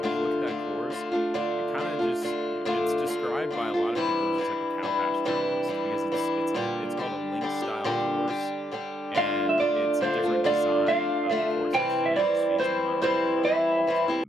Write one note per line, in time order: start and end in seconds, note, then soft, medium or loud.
0.03 0.47 D3 medium
0.03 0.47 A3 medium
0.03 0.48 D4 medium
0.03 0.48 F4 medium
0.47 0.90 D3 medium
0.47 0.90 A3 medium
0.47 0.92 D4 medium
0.47 0.92 F4 medium
0.90 1.12 D3 medium
0.90 1.13 A3 medium
0.90 1.12 D4 medium
0.90 1.10 F4 medium
1.12 1.33 A3 soft
1.12 1.34 D4 soft
1.12 1.34 F4 medium
1.34 1.78 D3 medium
1.34 1.78 A3 medium
1.34 1.80 D4 medium
1.34 1.79 F4 medium
1.78 2.00 D3 medium
1.78 2.00 A3 medium
1.78 1.99 D4 medium
1.78 1.98 F4 medium
1.99 2.22 A3 soft
1.99 2.22 D4 soft
1.99 2.21 F4 medium
2.22 2.64 D3 medium
2.22 2.65 A3 medium
2.22 2.66 D4 medium
2.22 2.66 F4 medium
2.65 3.06 D3 medium
2.65 3.06 A3 medium
2.65 3.09 D4 medium
2.65 3.09 F4 medium
3.07 3.49 D3 medium
3.07 3.51 A3 medium
3.07 3.52 D4 medium
3.07 3.52 F4 medium
3.51 3.73 D3 medium
3.51 3.73 A3 medium
3.51 3.74 D4 medium
3.51 3.73 F4 medium
3.74 3.96 A3 soft
3.74 3.96 D4 soft
3.74 3.95 F4 medium
3.95 4.39 C3 medium
3.95 4.37 E3 medium
3.95 4.39 G3 medium
3.95 4.40 D4 medium
3.95 4.40 E4 medium
4.38 4.81 E3 medium
4.38 4.83 G3 medium
4.38 4.84 D4 medium
4.38 4.83 E4 medium
4.83 5.25 E3 medium
4.83 5.26 G3 medium
4.83 5.27 D4 medium
4.83 5.26 E4 medium
5.25 5.69 C3 medium
5.25 5.67 E3 medium
5.25 5.69 G3 medium
5.25 5.70 D4 medium
5.25 5.70 E4 medium
5.68 6.10 E3 medium
5.68 6.12 G3 medium
5.68 6.13 D4 medium
5.68 6.13 E4 medium
6.12 6.55 E3 medium
6.12 6.55 G3 medium
6.12 6.56 D4 medium
6.12 6.57 E4 medium
6.54 6.98 A#2 medium
6.54 6.96 D3 medium
6.54 6.98 G3 medium
6.54 6.99 D4 medium
6.54 7.00 G4 medium
6.97 7.40 D3 medium
6.97 7.41 G3 medium
6.97 7.43 D4 medium
6.97 7.43 G4 medium
7.41 7.63 D3 medium
7.41 7.64 G3 medium
7.41 7.62 D4 medium
7.41 7.61 G4 medium
7.62 7.84 G3 soft
7.62 7.85 D4 soft
7.62 7.84 G4 medium
7.84 8.28 A#2 medium
7.84 8.26 D3 medium
7.84 8.28 G3 medium
7.84 8.29 D4 medium
7.84 8.29 G4 medium
8.28 8.70 D3 medium
8.28 8.71 G3 medium
8.28 8.72 D4 medium
8.28 8.73 G4 medium
8.72 9.13 D3 medium
8.72 9.15 G3 medium
8.72 9.15 D4 medium
8.72 9.16 G4 medium
9.15 9.57 D3 medium
9.15 9.58 A3 medium
9.15 9.59 D4 medium
9.15 9.59 F4 medium
9.15 9.49 F5 loud
9.49 9.58 E5 medium
9.58 9.99 D3 medium
9.58 10.01 A3 medium
9.58 10.02 D4 medium
9.58 10.03 F4 medium
9.58 9.99 D5 loud
10.01 10.22 D3 medium
10.01 10.23 A3 medium
10.01 10.24 D4 medium
10.01 10.22 F4 medium
10.01 10.46 C5 medium
10.23 10.44 A3 soft
10.23 10.44 D4 soft
10.23 10.45 F4 medium
10.44 10.85 D3 medium
10.44 10.86 A3 medium
10.44 10.87 D4 medium
10.44 10.88 F4 medium
10.44 10.90 D5 medium
10.87 11.28 D3 medium
10.87 11.29 A3 medium
10.87 11.31 D4 medium
10.87 11.31 F4 medium
10.87 11.30 F5 loud
11.30 11.73 D3 medium
11.30 11.73 A3 medium
11.30 11.74 D4 medium
11.30 11.74 F4 medium
11.30 11.48 E5 loud
11.73 12.16 C3 medium
11.73 12.15 E3 medium
11.73 12.16 G3 medium
11.73 12.17 C4 medium
11.73 12.17 E4 medium
11.73 12.07 G5 loud
12.06 12.16 E5 medium
12.16 12.57 E3 medium
12.16 12.58 G3 medium
12.16 12.59 C4 medium
12.16 12.61 E4 medium
12.16 12.59 D5 loud
12.58 13.01 E3 medium
12.58 13.02 G3 medium
12.58 13.02 C4 medium
12.58 13.03 E4 medium
12.58 13.01 C5 loud
13.02 13.44 C3 medium
13.02 13.42 E3 medium
13.02 13.44 G3 medium
13.02 13.44 C4 medium
13.02 13.46 E4 medium
13.02 13.46 C5 medium
13.44 13.86 E3 medium
13.44 13.87 G3 medium
13.44 13.88 C4 medium
13.44 13.88 E4 medium
13.44 14.05 E5 loud
13.87 14.09 E3 medium
13.87 14.09 G3 medium
13.87 14.08 C4 medium
13.87 14.07 E4 medium
14.08 14.24 G3 medium
14.08 14.24 C4 medium
14.08 14.24 E4 medium